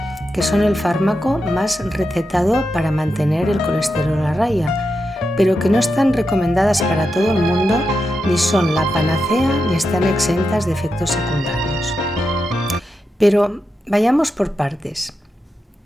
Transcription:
0.00 0.12 C2 medium
0.00 0.41 F#5 medium
0.20 0.35 C#2 medium
0.39 0.81 D#2 loud
0.39 2.50 D#3 medium
0.39 2.50 F#3 soft
0.39 2.50 A#3 medium
0.39 0.95 D#5 medium
0.93 1.20 D#3 medium
0.93 1.43 C#5 medium
1.28 1.55 A#1 medium
1.42 1.47 F#5 medium
1.47 1.99 D#5 medium
1.81 1.88 A#1 medium
1.90 2.11 C#2 medium
2.01 2.33 D#5 medium
2.34 2.42 D#2 medium
2.43 2.51 F#1 medium
2.53 2.94 G#1 loud
2.53 3.64 C5 medium
3.07 3.34 G#2 medium
3.42 3.70 D#2 medium
3.42 4.63 C3 medium
3.42 4.64 G#3 medium
3.42 4.64 A#3 medium
3.59 3.96 D#5 loud
3.95 4.03 G#1 medium
3.95 4.00 C5 medium
4.05 4.12 C2 medium
4.15 4.41 F#1 medium
4.49 4.64 G#1 loud
4.67 5.09 A#1 loud
4.67 5.17 F5 loud
5.16 5.21 D5 medium
5.21 5.48 A#2 loud
5.21 5.76 C#5 medium
5.55 5.71 F2 loud
5.55 5.87 D3 medium
5.55 5.87 F3 soft
5.55 5.87 A#3 medium
5.74 6.01 A#2 loud
5.74 6.29 D5 medium
6.09 6.37 A#1 medium
6.27 6.77 F5 medium
6.46 6.59 C2 medium
6.63 6.77 F#1 medium
6.77 7.08 G#3 loud
6.77 6.82 G5 medium
6.81 7.08 F1 loud
6.81 7.08 C4 medium
6.81 7.08 F4 medium
6.81 7.09 G#4 medium
6.81 7.08 C5 loud
6.81 7.92 G#5 medium
7.16 7.30 G#3 medium
7.16 7.30 C4 medium
7.16 7.31 F4 medium
7.16 7.31 G#4 medium
7.16 7.31 D5 medium
7.26 7.60 F1 loud
7.35 7.62 G#3 medium
7.35 7.62 C4 medium
7.35 7.62 F4 medium
7.35 7.62 G#4 medium
7.35 7.62 D#5 medium
7.69 7.84 G#1 loud
7.69 7.84 G#3 medium
7.69 7.84 C4 medium
7.69 7.84 F4 medium
7.69 7.84 G#4 medium
7.69 7.85 C5 loud
7.88 8.15 C2 loud
7.88 8.15 G#3 loud
7.88 8.15 C4 medium
7.88 8.15 F4 loud
7.88 8.16 G#4 medium
7.88 8.16 C5 loud
7.88 8.24 C6 loud
8.23 8.65 F2 medium
8.23 8.37 G#3 medium
8.23 8.37 C4 medium
8.23 8.38 F4 medium
8.23 8.38 G#4 medium
8.23 8.38 C5 medium
8.23 8.78 D6 loud
8.41 8.68 G#3 medium
8.41 8.68 C4 medium
8.41 8.68 F4 medium
8.41 8.69 G#4 medium
8.41 8.69 C5 medium
8.76 8.91 G1 loud
8.76 8.91 G#3 medium
8.76 8.91 C4 medium
8.76 8.91 F4 medium
8.76 8.91 G#4 medium
8.76 8.91 C5 medium
8.76 9.79 C6 loud
8.94 9.22 F1 loud
8.94 9.21 G#3 medium
8.94 9.22 C4 medium
8.94 9.22 F4 medium
8.94 9.22 G#4 medium
8.94 9.22 C5 loud
9.28 9.44 G#3 medium
9.28 9.44 C4 medium
9.28 9.44 F4 medium
9.28 9.45 G#4 medium
9.28 9.45 C5 medium
9.39 9.73 F1 loud
9.48 9.75 G#3 medium
9.48 9.75 C4 medium
9.48 9.75 F4 medium
9.48 9.76 G#4 medium
9.48 9.76 C5 loud
9.83 9.98 F1 loud
9.83 9.98 G#3 medium
9.83 9.98 C4 medium
9.83 9.98 F4 medium
9.83 9.98 G#4 medium
9.83 9.99 C5 loud
10.01 10.29 C2 loud
10.01 10.28 G#3 loud
10.01 10.29 C4 loud
10.01 10.29 F4 loud
10.01 10.29 G#4 loud
10.01 10.29 C5 loud
10.36 10.57 F2 loud
10.36 10.51 G#3 medium
10.36 10.51 C4 medium
10.36 10.51 F4 medium
10.36 10.51 G#4 medium
10.36 10.51 C5 loud
10.56 10.82 F1 loud
10.56 10.72 C6 medium
10.74 10.90 D5 medium
10.74 10.90 A#5 medium
10.91 11.05 G#1 loud
10.91 11.00 C5 medium
10.91 11.00 G#5 medium
11.00 11.26 G#4 medium
11.00 11.25 F5 medium
11.09 11.36 A#1 loud
11.09 11.36 C4 loud
11.09 11.36 D4 medium
11.09 11.36 F4 medium
11.09 11.36 A#4 medium
11.09 11.36 C5 loud
11.09 12.19 A#5 medium
11.44 11.58 C4 medium
11.44 11.59 D4 medium
11.44 11.59 F4 medium
11.44 11.59 A#4 medium
11.44 11.59 C5 medium
11.54 11.97 A#1 medium
11.62 11.89 C4 medium
11.62 11.89 D4 medium
11.62 11.90 F4 medium
11.62 11.90 A#4 medium
11.62 11.90 D5 medium
11.97 12.12 F1 loud
11.97 12.12 C4 medium
11.97 12.12 D4 medium
11.97 12.12 F4 medium
11.97 12.12 A#4 medium
11.97 12.13 C5 loud
12.16 12.43 F2 loud
12.16 12.43 C4 loud
12.16 12.43 D4 medium
12.16 12.43 F4 medium
12.16 12.43 A#4 loud
12.16 12.44 D5 loud
12.16 12.52 C6 loud
12.50 12.65 A#2 loud
12.50 12.65 C4 medium
12.50 12.65 D4 medium
12.50 12.66 F4 medium
12.50 12.66 A#4 medium
12.50 12.66 C5 medium
12.50 12.80 D6 loud
12.69 12.80 F2 medium
12.69 12.80 C4 medium
12.69 12.80 D4 medium
12.69 12.80 F4 medium
12.69 12.80 A#4 medium
12.69 12.80 C5 medium

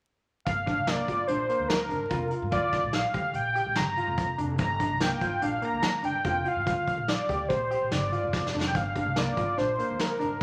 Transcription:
0.45 0.73 G1 medium
0.45 0.89 F5 medium
0.45 kick medium
0.45 closed hi-hat medium
0.66 0.79 D4 medium
0.66 kick medium
0.66 closed hi-hat soft
0.77 0.95 C2 medium
0.87 1.00 A#3 medium
0.87 1.29 D5 loud
0.87 snare medium
0.87 closed hi-hat medium
1.08 1.17 G1 medium
1.08 1.21 F4 medium
1.08 kick medium
1.08 closed hi-hat medium
1.27 1.47 A#1 medium
1.27 1.42 D4 medium
1.27 1.70 C5 loud
1.27 closed hi-hat medium
1.49 1.75 A#3 medium
1.49 closed hi-hat medium
1.59 1.91 D2 medium
1.69 2.31 A#4 loud
1.69 snare loud
1.69 closed hi-hat medium
1.89 1.99 G1 medium
1.89 2.02 D4 medium
1.89 closed hi-hat medium
2.10 2.29 F1 medium
2.10 2.23 F4 medium
2.10 kick medium
2.10 closed hi-hat medium
2.31 2.44 F4 medium
2.31 closed hi-hat medium
2.42 2.51 G2 medium
2.51 2.85 D2 medium
2.51 2.77 F4 medium
2.51 2.95 D5 loud
2.51 kick medium
2.51 closed hi-hat medium
2.73 kick medium
2.73 snare soft
2.73 closed hi-hat medium
2.83 3.01 A#1 medium
2.93 3.37 F5 loud
2.93 snare medium
2.93 closed hi-hat medium
3.13 3.32 D2 medium
3.13 3.40 G4 medium
3.13 kick medium
3.13 closed hi-hat medium
3.33 3.61 A#1 medium
3.33 3.78 G5 loud
3.33 closed hi-hat medium
3.55 3.82 G4 medium
3.55 closed hi-hat medium
3.66 3.77 A#1 medium
3.76 3.94 G1 medium
3.76 4.39 A#5 loud
3.76 snare loud
3.76 closed hi-hat medium
3.97 4.23 F4 medium
3.97 closed hi-hat soft
4.07 4.35 F1 medium
4.17 kick medium
4.17 closed hi-hat medium
4.38 4.59 F1 medium
4.38 4.51 D4 medium
4.38 closed hi-hat medium
4.58 4.86 G1 medium
4.58 5.03 A#5 loud
4.58 kick loud
4.58 closed hi-hat medium
4.79 4.93 D4 medium
4.79 kick medium
4.79 closed hi-hat medium
4.90 5.08 C2 medium
5.00 5.14 A#3 medium
5.00 5.45 G5 medium
5.00 snare medium
5.00 closed hi-hat medium
5.21 5.31 G1 medium
5.21 5.34 F4 medium
5.21 kick medium
5.21 closed hi-hat medium
5.42 5.60 A#1 medium
5.42 5.55 D4 medium
5.42 5.66 F5 loud
5.42 closed hi-hat medium
5.62 5.88 A#3 medium
5.62 6.04 A#5 loud
5.62 closed hi-hat medium
5.73 6.05 D2 medium
5.83 snare medium
5.83 closed hi-hat medium
6.03 6.13 G1 medium
6.03 6.16 D4 medium
6.03 6.49 G5 loud
6.03 closed hi-hat medium
6.24 6.43 F1 medium
6.24 6.38 F4 medium
6.24 kick medium
6.24 closed hi-hat medium
6.45 6.59 F4 medium
6.45 6.67 F5 loud
6.45 closed hi-hat soft
6.56 6.65 G2 medium
6.66 6.99 D2 medium
6.66 6.92 F4 medium
6.66 7.10 F5 loud
6.66 kick medium
6.66 closed hi-hat medium
6.88 kick medium
6.88 closed hi-hat soft
6.97 7.16 A#1 medium
7.08 7.50 D5 medium
7.08 snare medium
7.08 closed hi-hat medium
7.29 7.47 D2 medium
7.29 7.55 G4 medium
7.29 kick medium
7.29 closed hi-hat medium
7.49 7.77 A#1 medium
7.49 7.93 C5 medium
7.49 kick medium
7.49 closed hi-hat medium
7.71 7.97 G4 medium
7.71 closed hi-hat medium
7.81 7.93 A#1 medium
7.91 8.09 G1 medium
7.91 8.54 D5 medium
7.91 snare medium
7.91 closed hi-hat medium
8.12 8.38 F4 medium
8.12 closed hi-hat medium
8.23 8.50 F1 medium
8.33 kick medium
8.33 snare medium
8.47 snare medium
8.54 8.75 F1 medium
8.54 8.67 D4 medium
8.61 snare medium
8.68 8.78 G5 medium
8.75 9.02 G1 medium
8.75 9.20 F5 loud
8.75 kick medium
8.75 closed hi-hat medium
8.95 9.08 D4 medium
8.95 kick medium
8.95 closed hi-hat medium
9.06 9.24 C2 medium
9.16 9.29 A#3 medium
9.16 9.59 D5 medium
9.16 snare loud
9.16 closed hi-hat medium
9.37 9.46 G1 medium
9.37 9.51 F4 medium
9.37 kick medium
9.37 closed hi-hat medium
9.57 9.76 A#1 medium
9.57 9.71 D4 medium
9.57 10.02 C5 loud
9.57 snare soft
9.57 closed hi-hat medium
9.79 10.05 A#3 medium
9.79 closed hi-hat medium
9.90 10.22 D2 medium
9.99 10.43 A#4 medium
9.99 snare medium
9.99 closed hi-hat medium
10.19 10.29 G1 medium
10.19 10.32 D4 medium
10.19 closed hi-hat medium

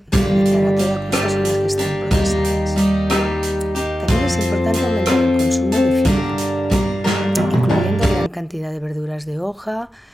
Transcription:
0.12 2.07 G1 medium
0.12 0.79 G2 medium
0.12 0.79 D3 medium
0.12 0.78 G3 medium
0.12 0.79 A#3 medium
0.12 0.79 D4 medium
0.12 0.80 G4 medium
0.12 kick loud
0.12 closed hi-hat medium
0.45 closed hi-hat medium
0.79 1.12 G3 medium
0.79 1.11 A#3 medium
0.79 1.11 D4 medium
0.79 1.11 G4 medium
0.79 closed hi-hat medium
1.12 1.79 G2 medium
1.12 1.78 D3 medium
1.12 1.79 G3 medium
1.12 1.78 A#3 medium
1.12 1.78 D4 medium
1.12 1.76 G4 medium
1.12 cross-stick medium
1.12 closed hi-hat medium
1.45 closed hi-hat medium
1.78 2.10 G3 soft
1.78 2.10 A#3 soft
1.78 2.11 D4 soft
1.78 2.11 G4 medium
1.78 closed hi-hat medium
2.11 4.05 D#2 medium
2.11 2.77 D#3 medium
2.11 2.75 G3 medium
2.11 2.75 A#3 medium
2.11 2.77 D#4 medium
2.11 2.77 G4 medium
2.11 kick loud
2.11 closed hi-hat medium
2.45 closed hi-hat medium
2.76 3.09 G3 medium
2.76 3.10 A#3 medium
2.76 3.09 D#4 medium
2.76 3.09 G4 medium
2.76 closed hi-hat medium
3.10 3.76 D#3 medium
3.10 3.76 G3 medium
3.10 3.76 A#3 medium
3.10 3.76 D#4 medium
3.10 3.74 G4 medium
3.10 cross-stick medium
3.10 closed hi-hat medium
3.43 closed hi-hat medium
3.75 4.09 A#3 soft
3.75 4.09 D#4 soft
3.75 4.08 G4 medium
3.75 closed hi-hat soft
4.08 6.02 F2 medium
4.08 4.73 F3 medium
4.08 4.75 C4 medium
4.08 4.75 F4 medium
4.08 4.75 A4 medium
4.08 kick medium
4.08 closed hi-hat medium
4.41 closed hi-hat medium
4.74 5.07 F3 medium
4.74 5.08 C4 medium
4.74 5.07 F4 medium
4.74 5.06 A4 medium
4.74 closed hi-hat medium
5.06 5.74 F3 medium
5.06 5.74 C4 medium
5.06 5.73 F4 medium
5.06 5.71 A4 medium
5.06 cross-stick medium
5.06 closed hi-hat medium
5.39 closed hi-hat soft
5.72 6.06 C4 soft
5.72 6.06 F4 soft
5.72 6.05 A4 medium
5.72 closed hi-hat soft
6.05 6.72 G2 medium
6.05 7.99 G2 medium
6.05 6.71 D3 medium
6.05 6.69 G3 medium
6.05 6.70 A#3 medium
6.05 6.71 D4 medium
6.05 6.72 A#4 medium
6.05 kick medium
6.05 closed hi-hat medium
6.38 closed hi-hat medium
6.70 7.04 G3 medium
6.70 7.04 A#3 medium
6.70 7.03 D4 medium
6.70 7.03 A#4 medium
6.70 kick medium
6.70 closed hi-hat medium
7.04 7.71 G2 medium
7.04 7.71 D3 medium
7.04 7.70 G3 medium
7.04 7.69 A#3 medium
7.04 7.68 D4 medium
7.04 7.68 A#4 medium
7.04 snare soft
7.37 high tom medium
7.53 mid tom medium
7.69 8.01 G3 soft
7.69 8.02 A#3 soft
7.69 8.02 D4 medium
7.69 8.02 A#4 medium
7.69 mid tom medium
8.01 8.26 G2 medium
8.01 8.26 D3 medium
8.01 8.26 G3 medium
8.01 8.26 A#3 medium
8.01 8.26 D4 medium
8.01 8.26 A#4 medium
8.01 kick loud
8.01 closed hi-hat medium

